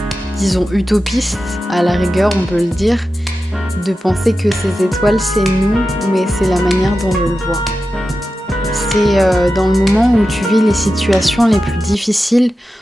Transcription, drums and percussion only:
0.11 finger snap, kick, shaker
0.39 shaker
0.51 kick, shaker
0.66 shaker
0.94 shaker
1.06 finger snap, shaker
1.22 shaker
1.34 kick
1.50 shaker
1.62 shaker
1.77 shaker
1.89 kick
2.04 shaker
2.17 shaker
2.31 finger snap, shaker
2.44 kick
2.59 shaker
2.71 kick, shaker
2.87 shaker
3.14 shaker
3.27 finger snap, shaker
3.42 shaker
3.70 shaker
3.83 shaker
3.97 shaker
4.09 kick
4.25 shaker
4.38 shaker
4.51 finger snap, kick, shaker
4.79 shaker
4.92 kick, open hi-hat, shaker
5.07 high conga, shaker
5.19 open hi-hat
5.34 open hi-hat, shaker
5.46 finger snap, open hi-hat, high conga, shaker
5.62 shaker
5.74 kick
5.89 open hi-hat, high conga, shaker
6.01 open hi-hat, shaker
6.17 shaker
6.28 kick, open hi-hat
6.43 open hi-hat, high conga, shaker
6.56 open hi-hat, shaker
6.71 finger snap, shaker
6.84 kick, high conga
6.99 open hi-hat, shaker
7.11 kick, open hi-hat, shaker
7.26 high conga, shaker
7.39 open hi-hat
7.54 open hi-hat, shaker
7.67 finger snap, open hi-hat, high conga, shaker
7.82 shaker
8.09 open hi-hat, high conga, shaker
8.22 open hi-hat, shaker
8.37 shaker
8.49 kick, open hi-hat
8.64 open hi-hat, high conga, shaker
8.77 open hi-hat, shaker
8.91 finger snap, kick, shaker
9.05 high conga
9.20 open hi-hat, shaker
9.32 kick, open hi-hat, shaker
9.47 high conga, shaker
9.59 open hi-hat
9.74 open hi-hat, shaker
9.87 finger snap, open hi-hat, high conga, shaker
10.03 shaker
10.15 kick
10.29 open hi-hat, high conga, shaker
10.43 open hi-hat, shaker
10.58 shaker
10.70 kick, open hi-hat
10.85 open hi-hat, high conga, shaker
10.98 open hi-hat, shaker
11.13 finger snap, shaker
11.25 kick, high conga
11.40 open hi-hat, shaker
11.52 kick, open hi-hat, shaker
11.67 high conga, shaker
11.81 open hi-hat

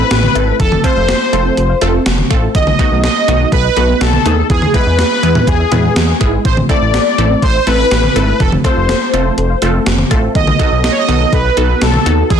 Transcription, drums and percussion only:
0.11 snare, closed hi-hat
0.23 mid tom
0.35 closed hi-hat
0.60 kick, closed hi-hat
0.72 mid tom
0.84 kick, closed hi-hat
1.09 snare, closed hi-hat
1.33 closed hi-hat
1.57 closed hi-hat
1.81 closed hi-hat
2.06 snare, closed hi-hat
2.18 mid tom
2.31 kick, closed hi-hat
2.55 kick, closed hi-hat
2.67 mid tom
2.79 kick, closed hi-hat
3.04 snare, closed hi-hat
3.28 closed hi-hat
3.52 kick, closed hi-hat
3.77 closed hi-hat
4.01 snare, closed hi-hat
4.13 mid tom
4.26 closed hi-hat
4.50 kick, closed hi-hat
4.62 mid tom
4.74 kick, closed hi-hat
4.99 snare, closed hi-hat
5.23 closed hi-hat
5.35 mid tom
5.47 kick, closed hi-hat
5.72 closed hi-hat, mid tom
5.96 snare, closed hi-hat
6.21 kick, closed hi-hat
6.45 kick, closed hi-hat
6.57 mid tom
6.69 kick, closed hi-hat
6.94 snare, closed hi-hat
7.19 closed hi-hat
7.42 kick, closed hi-hat
7.67 closed hi-hat
7.91 snare, closed hi-hat
8.03 mid tom
8.16 closed hi-hat
8.40 kick, closed hi-hat
8.52 mid tom
8.64 kick, closed hi-hat
8.89 snare, closed hi-hat
9.14 closed hi-hat
9.38 closed hi-hat
9.62 closed hi-hat
9.86 snare, closed hi-hat
9.98 mid tom
10.11 kick, closed hi-hat
10.35 kick, closed hi-hat
10.47 mid tom
10.59 kick, closed hi-hat
10.84 snare, closed hi-hat
11.09 closed hi-hat
11.33 kick, closed hi-hat
11.57 closed hi-hat
11.81 snare, closed hi-hat
11.94 mid tom
12.06 closed hi-hat
12.30 kick, closed hi-hat

